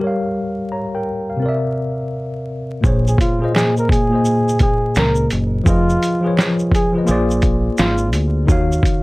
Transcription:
Already playing: tine electric piano G3 G4
0.01 tine electric piano A#4 C#5
0.07 tine electric piano F5
0.72 tine electric piano C#5 A#5
0.95 tine electric piano A#4 G5
1.30 tine electric piano F5
1.37 tine electric piano C3 C4
1.43 tine electric piano A#4 D5
1.49 tine electric piano E5
2.81 fingered electric bass A#1, tine electric piano A#2 A#3 G#4, kick, shaker
2.86 tine electric piano C5 C#5
3.07 flugelhorn G#4, shaker
3.18 flugelhorn F4, kick, closed hi-hat, shaker
3.39 tine electric piano A#2 A#3 G#4
3.44 tine electric piano C5 D#5
3.55 flugelhorn G#4, finger snap, snare, shaker
3.77 flugelhorn A#4, shaker
3.89 flugelhorn G#4, kick, closed hi-hat, shaker
4.09 tine electric piano A#2 A#3 G#4
4.14 tine electric piano C5 D#5
4.25 shaker
4.49 shaker
4.59 flugelhorn G#4, kick, closed hi-hat, shaker
4.95 fingered electric bass C#2, flugelhorn A#4, finger snap, snare, shaker
5.15 shaker
5.30 fingered electric bass F#1, closed hi-hat, shaker
5.64 fingered electric bass F1, tine electric piano F3 F4 G#4, kick, shaker
5.68 flugelhorn F4, tine electric piano B4 D#5
5.89 shaker
6.03 closed hi-hat, shaker
6.21 tine electric piano F3 F4 G#4
6.26 tine electric piano B4 C#5
6.37 finger snap, snare, shaker
6.59 shaker
6.72 flugelhorn G#4, kick, closed hi-hat, shaker
6.92 tine electric piano F3 F4 G#4
6.97 tine electric piano B4 D#5
7.05 fingered electric bass A#1, tine electric piano A#3 F4 G#4, shaker
7.09 tine electric piano C5 D5
7.30 shaker
7.42 kick, closed hi-hat, shaker
7.78 fingered electric bass G#1, flugelhorn F4, finger snap, snare, shaker
7.98 shaker
8.13 fingered electric bass D2, closed hi-hat, shaker
8.46 fingered electric bass D#2, tine electric piano D#3 D#4 F#4, kick, shaker
8.50 tine electric piano C#5 F5
8.72 shaker
8.83 kick, closed hi-hat, shaker

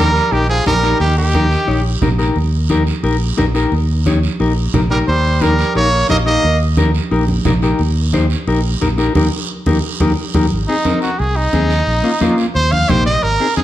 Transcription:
Already playing: fingered electric bass D#2
0.00 tenor saxophone G3, clean electric guitar G4 A#4, trumpet A#4
0.16 short guiro
0.32 fingered electric bass A#1, tenor saxophone D#3, clean electric guitar D#4 G4 A#4, trumpet G4, long guiro
0.49 tenor saxophone F3, trumpet G#4
0.66 fingered electric bass A#1, tenor saxophone G3, clean electric guitar D#4 G4 A#4, trumpet A#4, high conga, short guiro
0.83 clean electric guitar D#4 G4 A#4, short guiro
1.00 fingered electric bass D#2, tenor saxophone D#3, trumpet G4, long guiro
1.17 tenor saxophone D#3, trumpet G4
1.34 clean electric guitar D#4 G4 A#4, high conga, short guiro
1.51 short guiro
1.68 fingered electric bass A#1, clean electric guitar D#4 G4 C#5, long guiro
2.02 fingered electric bass A#1, clean electric guitar D#4 G4 A#4, high conga, low conga, short guiro
2.18 clean electric guitar D#4 G4 A#4, short guiro
2.36 fingered electric bass D#2, long guiro
2.69 clean electric guitar D#4 G4 A#4, high conga, short guiro
2.87 short guiro
3.03 fingered electric bass A#1, clean electric guitar D#4 G4 A#4, long guiro
3.37 fingered electric bass A#1, clean electric guitar D#4 G4 A#4, high conga, short guiro
3.55 clean electric guitar D#4 G4 A#4, short guiro
3.72 fingered electric bass D#2, long guiro
4.06 clean electric guitar D#4 G4 C#5, high conga, short guiro
4.23 short guiro
4.40 fingered electric bass A#1, clean electric guitar D#4 G4 A#4, long guiro
4.74 fingered electric bass A#1, clean electric guitar D#4 G4 A#4, high conga, low conga, short guiro
4.91 tenor saxophone G3, clean electric guitar D#4 G4 A#4, trumpet A#4, short guiro
5.08 fingered electric bass D#2, tenor saxophone G3, trumpet C5, long guiro
5.41 tenor saxophone G3, clean electric guitar D#4 G4 A#4, trumpet A#4, high conga, short guiro
5.59 short guiro
5.75 fingered electric bass A#1, tenor saxophone A#3, clean electric guitar D#4 G4 A#4, trumpet C#5, long guiro
6.09 fingered electric bass A#1, tenor saxophone A#3, clean electric guitar D#4 G4 A#4, trumpet D#5, high conga, short guiro
6.26 tenor saxophone A#3, clean electric guitar D#4 G4 A#4, trumpet D#5, short guiro
6.43 fingered electric bass D#2, long guiro
6.77 clean electric guitar D#4 G4 A#4, high conga, short guiro
6.95 short guiro
7.11 fingered electric bass A#1, clean electric guitar D#4 G4 A#4, long guiro
7.28 high conga
7.45 fingered electric bass A#1, clean electric guitar D#4 G4 A#4, high conga, low conga, short guiro
7.62 clean electric guitar D#4 G4 A#4, short guiro
7.79 fingered electric bass D#2, long guiro
8.13 clean electric guitar D#4 G4 C5, high conga, short guiro
8.30 short guiro
8.47 fingered electric bass A#1, clean electric guitar D#4 G4 A#4, long guiro
8.81 fingered electric bass A#1, clean electric guitar D#4 G4 A#4, high conga, short guiro
8.98 clean electric guitar D#4 G4 A#4, short guiro
9.15 fingered electric bass D#2, clean electric guitar D#4 G4 A#4, high conga, long guiro
9.66 fingered electric bass D#2, clean electric guitar D#4 G4 A#4, high conga, long guiro
10.00 fingered electric bass D#2, clean electric guitar D#4 G4 A#4, high conga, long guiro
10.34 fingered electric bass D#2, clean electric guitar D#4 G4 A#4, high conga, long guiro
10.51 fingered electric bass G#1, long guiro
10.68 clean electric guitar C4 D#4 G#4, trumpet D#4
10.85 clean electric guitar C4 D#4 A#4, high conga, short guiro
11.02 trumpet F#4, short guiro
11.19 fingered electric bass C2, trumpet G#4, long guiro
11.36 trumpet D#4
11.53 fingered electric bass D#2, clean electric guitar C4 D#4 G#4, high conga, short guiro
11.70 short guiro
11.87 fingered electric bass A#1, long guiro
12.04 clean electric guitar A#3 C#4 F4
12.21 clean electric guitar A#3 C#4 F4, high conga, short guiro
12.38 short guiro
12.55 fingered electric bass D#2, trumpet C5, long guiro
12.72 trumpet F5, high conga
12.89 fingered electric bass A#1, clean electric guitar A#3 D#4 G4, trumpet C5, high conga, low conga, short guiro
13.06 trumpet D#5, short guiro
13.23 fingered electric bass G#1, trumpet A#4, long guiro
13.40 clean electric guitar C4 D#4 G#4
13.57 clean electric guitar C4 D#4 G#4, trumpet G#4, high conga, short guiro

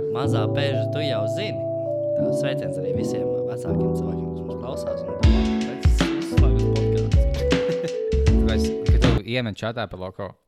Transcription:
Already playing: upright piano D3 A3 C#4 E4 F#4, vibraphone A4
0.24 upright piano A2 B3
0.30 upright piano C#3 E4
0.34 upright piano G4, vibraphone C#5
0.73 vibraphone E5
1.86 vibraphone D5
2.17 upright piano C#3 D3 A3
2.22 upright piano E4 F#4
2.62 vibraphone C#5
2.75 vibraphone A#4
2.83 vibraphone B4
2.95 upright piano B2 A3 C4
2.99 upright piano D#4 F4
3.07 upright piano F#4
3.66 upright piano E2 G3
3.72 upright piano B3 D4
3.78 upright piano F#4
4.48 upright piano B4
4.72 upright piano D5
4.87 upright piano C#5
5.08 upright piano B4
5.21 upright bass D2, upright piano A3 C#4 E4, kick, closed hi-hat, crash
5.27 upright piano F4
5.34 upright piano F#4
5.45 closed hi-hat
5.61 closed hi-hat
5.83 kick, closed hi-hat
5.99 vibraphone E4, snare, closed hi-hat
6.22 closed hi-hat
6.32 upright piano B3 C#4
6.38 upright bass A1, upright piano E4, vibraphone G4, kick, closed hi-hat
6.44 upright piano G4
6.59 vibraphone A4, closed hi-hat
6.76 vibraphone A4, closed hi-hat
6.97 closed hi-hat
7.12 upright bass C#2, kick, closed hi-hat
7.16 vibraphone C#5
7.34 closed hi-hat
7.39 vibraphone B4
7.51 snare, closed hi-hat
7.72 closed hi-hat
7.88 closed hi-hat
7.93 vibraphone A4
8.12 upright bass C#2, closed hi-hat
8.26 upright bass D2, upright piano A3 C#4, kick, closed hi-hat
8.31 upright piano E4 F#4
8.49 closed hi-hat
8.64 closed hi-hat
8.86 kick, closed hi-hat
9.01 upright bass B1, upright piano A3 C#4, snare, closed hi-hat
9.05 upright piano D#4 F4
9.14 upright piano F#4

